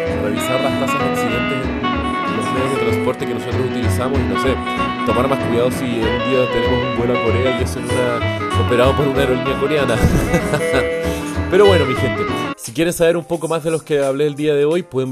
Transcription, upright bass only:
X:1
M:4/4
L:1/8
Q:"Swing" 1/4=192
K:Emix
V:1 name="Upright bass" clef=bass
E,,, z F,,, z G,,, z A,,, z | B,,, z C,, z D,, z B,,, z | B,, z G,, z A,, z G,, z | F,, z E,, z ^D,, z B,,, z |
E,,, z G,,, z A,,, z C,, z | B,,, z ^D,, z B,,, z F,, z | E,, z A,, z G,, z F,, z | E,, z C,, z B,,, z A,,, z |
G,,, z B,,, z C,, z D,, z | E,, z F,, z G,, z ^A,, z |]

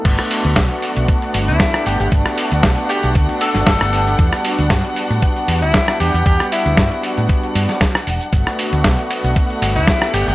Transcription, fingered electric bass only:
X:1
M:4/4
L:1/16
Q:"Swing 16ths" 1/4=116
K:G
V:1 name="Fingered electric bass" clef=bass
G,,, z2 D,, B,,, z2 B,,, z2 G,,, D,, z2 G,,, G,,, | G,,, z2 D,, B,,, z2 B,,, z3 G,,, G,,, G,,,3 | E,, z2 D,, G,, z2 A,, z2 E,, D,, z2 E,, E,, | E,, z2 D,, G,, z2 A,, z2 G,, z3 E,,, z |
G,,, z2 D,, B,,, z2 B,,, z2 G,,, D,, z2 G,,, G,,, |]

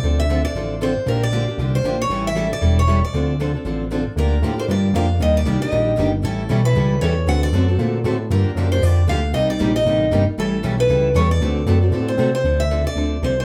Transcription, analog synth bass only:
X:1
M:4/4
L:1/8
Q:"Swing" 1/4=232
K:Dm
V:1 name="Analog synth bass" clef=bass
D,,4 A,,,4 | B,,,4 C,,2 B,,,2 | A,,,4 E,,,4 | D,,4 A,,,4 |
[K:Gm] D,,2 A,,2 G,,2 F,,2 | E,,2 C,, C,, B,,,2 G,,,2 | A,,,2 =B,,,2 ^C,,2 =E,,2 | D,,2 ^F,,2 B,,2 A,,2 |
G,, G,, ^F,,2 =F,,2 D,,2 | C,,2 B,,,2 A,,,2 G,,, G,,, | A,,,2 =B,,,2 ^C,,2 =E,,2 | D,,2 ^F,,2 A,,2 C,2 |
[K:Dm] D,,4 D,,2 C,,2 |]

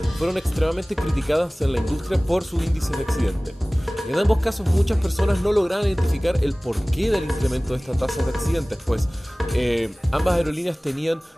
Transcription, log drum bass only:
X:1
M:4/4
L:1/16
Q:"Swing 16ths" 1/4=114
K:Fm
V:1 name="Log drum bass" clef=bass
F,,,3 B,,,2 A,,,2 A,,,3 z3 B,,, A,,,2 | A,,,3 B,,,2 A,,,2 B,,, A,,, _G,,,2 A,,, z4 | C,,3 E,,2 C,,2 C,,3 z3 E,, B,,,2 | _G,,,3 A,,,2 G,,,2 A,,, z G,,, F,,, z G,,, z A,,, G,,, |
F,,,3 B,,,2 A,,,2 A,,,3 z3 B,,, A,,,2 |]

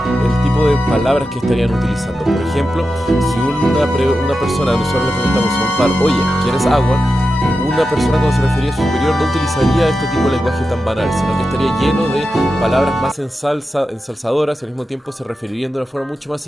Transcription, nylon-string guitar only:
X:1
M:4/4
L:1/8
Q:1/4=110
K:Em
V:1 name="Nylon-string guitar"
[B,,F,B,^DF] z2 [B,,F,B,DF] z [B,,F,B,DF] z2 | [B,,E,G,B,E] z2 [B,,E,G,B,E] z [B,,E,G,B,E] z2 | [^C,F,^A,^CF] z2 [C,F,A,CF] z [C,F,A,CF] z2 | [B,,^D,A,B,F] z2 [B,,D,A,B,F] z [B,,D,A,B,F] z2 |
[B,,D,G,B,E] z2 [B,,D,G,B,E] z [B,,D,G,B,E] z2 | [^C,E,A,^CF] z2 [C,E,A,CF] z [C,E,A,CF] z2 |]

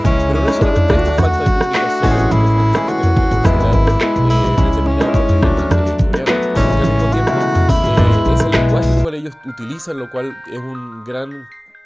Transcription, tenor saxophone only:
X:1
M:4/4
L:1/8
Q:1/4=106
K:A
V:1 name="Tenor saxophone"
C C D2 F4 | E2 F2 E E2 E- | E C C2 D z2 C- | C F2 E4 z |]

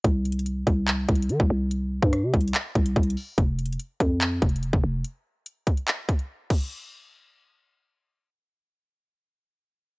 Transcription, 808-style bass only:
X:1
M:4/4
L:1/16
Q:1/4=144
K:Cm
V:1 name="808-style bass" clef=bass
C,,6 C,,4 C,,2 E, C,, C,,2- | C,,3 G,,2 C, C,,2 z2 C,,2 C,,2 z2 | F,,,4 z2 F,,4 F,,,3 F,,, F,,,2 | z16 |
z16 | z16 |]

